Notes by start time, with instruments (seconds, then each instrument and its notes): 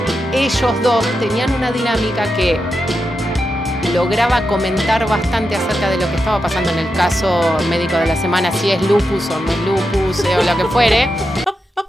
0.06 fingered electric bass E2, overdriven electric guitar C3 G3, lead electric guitar G4, snare, closed hi-hat
0.36 overdriven electric guitar C3 G3, closed hi-hat
0.53 fingered electric bass G2, overdriven electric guitar C3 G3, tonewheel organ G3 C4 E4 G4, lead electric guitar A#4, kick, snare, closed hi-hat
0.83 overdriven electric guitar C3 G3, closed hi-hat
1.00 fingered electric bass A2, overdriven electric guitar C3 A3, lead electric guitar C5, snare, closed hi-hat
1.30 fingered electric bass A2, overdriven electric guitar C3 A3, tonewheel organ G3 C4 E4 A4, closed hi-hat
1.47 fingered electric bass C3, overdriven electric guitar C3 A3, kick, closed hi-hat
1.57 lead electric guitar B4
1.77 overdriven electric guitar C3 A3, lead electric guitar A#4, closed hi-hat
1.94 fingered electric bass A2, overdriven electric guitar C3 G3, lead electric guitar C5, kick, snare, closed hi-hat
2.25 fingered electric bass A2, overdriven electric guitar C3 G3, lead electric guitar D#5, closed hi-hat
2.41 fingered electric bass F1, overdriven electric guitar F2 C3, tonewheel organ A#3 C#4 F#4 A#4, kick, closed hi-hat
2.71 fingered electric bass F1, overdriven electric guitar F2 C3, tonewheel organ A3 C4 F4 A4, lead electric guitar F5, closed hi-hat
2.87 fingered electric bass A1, overdriven electric guitar F2 D3, snare, closed hi-hat
3.18 fingered electric bass A1, overdriven electric guitar F2 D3, tonewheel organ A3 C4 F4 A4, closed hi-hat
3.35 fingered electric bass C2, overdriven electric guitar F2 D3, lead electric guitar G5, kick, closed hi-hat
3.65 fingered electric bass C2, overdriven electric guitar F2 D3, closed hi-hat
3.82 fingered electric bass A1, overdriven electric guitar F2 C3, lead electric guitar F5, snare, closed hi-hat
4.13 overdriven electric guitar F2 C3, snare, closed hi-hat
4.30 fingered electric bass C2, overdriven electric guitar F2 C3, lead electric guitar D#5, kick, closed hi-hat
4.60 overdriven electric guitar F2 C3, closed hi-hat
4.76 fingered electric bass D2, overdriven electric guitar F2 D3, lead electric guitar F5, snare, closed hi-hat
5.06 fingered electric bass D2, overdriven electric guitar F2 D3, tonewheel organ A3 C4 F4 A4, closed hi-hat
5.23 fingered electric bass F2, overdriven electric guitar F2 D3, kick, closed hi-hat
5.53 overdriven electric guitar F2 D3, tonewheel organ A3 C4 F4 G4, closed hi-hat
5.59 harmonica F4 A4 C5
5.70 fingered electric bass D2, overdriven electric guitar F2 C3, snare, closed hi-hat
6.00 fingered electric bass D2, overdriven electric guitar F2 C3, snare, closed hi-hat
6.05 harmonica E5
6.18 fingered electric bass C2, overdriven electric guitar C3 G3, kick, closed hi-hat
6.46 fingered electric bass C2, overdriven electric guitar C3 G3, snare, closed hi-hat
6.51 lead electric guitar E5
6.63 fingered electric bass E2, overdriven electric guitar C3 A3, snare, closed hi-hat
6.93 fingered electric bass E2, overdriven electric guitar C3 A3, tonewheel organ G3 C4 E4 G4, closed hi-hat
7.11 fingered electric bass G2, overdriven electric guitar C3 A3, lead electric guitar E5, kick, closed hi-hat
7.40 fingered electric bass G2, overdriven electric guitar C3 A3, lead electric guitar C5, closed hi-hat
7.57 fingered electric bass E2, overdriven electric guitar C3 G3, snare, closed hi-hat
7.88 overdriven electric guitar C3 G3, tonewheel organ G3 C4 E4 G4, lead electric guitar E5, closed hi-hat
8.01 lead electric guitar F#5
8.06 fingered electric bass G2, overdriven electric guitar C3 G3, lead electric guitar G5, kick, closed hi-hat
8.35 overdriven electric guitar C3 G3, closed hi-hat
8.52 fingered electric bass A2, overdriven electric guitar C3 A3, snare, closed hi-hat
8.82 fingered electric bass A2, overdriven electric guitar C3 A3, tonewheel organ G3 C4 E4 G4, closed hi-hat
8.99 fingered electric bass C3, overdriven electric guitar C3 A3, kick, closed hi-hat
9.28 overdriven electric guitar C3 A3, closed hi-hat
9.45 fingered electric bass A2, overdriven electric guitar C3 G3, kick, snare, closed hi-hat
9.75 fingered electric bass A2, overdriven electric guitar C3 G3, tonewheel organ G3 B3 D4 A4, snare, closed hi-hat
9.93 fingered electric bass G1, overdriven electric guitar G2 D3, kick, closed hi-hat
10.23 fingered electric bass G1, overdriven electric guitar G2 D3, lead electric guitar B5, closed hi-hat
10.40 fingered electric bass B1, overdriven electric guitar G2 E3, lead electric guitar B5, snare, closed hi-hat
10.71 fingered electric bass B1, overdriven electric guitar G2 E3, tonewheel organ G3 B3 D4 G4, closed hi-hat
10.87 fingered electric bass D2, overdriven electric guitar G2 E3, lead electric guitar G5, kick, closed hi-hat
11.18 fingered electric bass D2, overdriven electric guitar G2 E3, closed hi-hat
11.35 fingered electric bass B1, overdriven electric guitar G2 D3, lead electric guitar G5, snare, closed hi-hat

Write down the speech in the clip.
ellos dos tenían una dinámica que lograba comentar bastante acerca de lo que estaba pasando en el caso médico de la semana, si es lupus o no es lupus eh, o lo que fuere.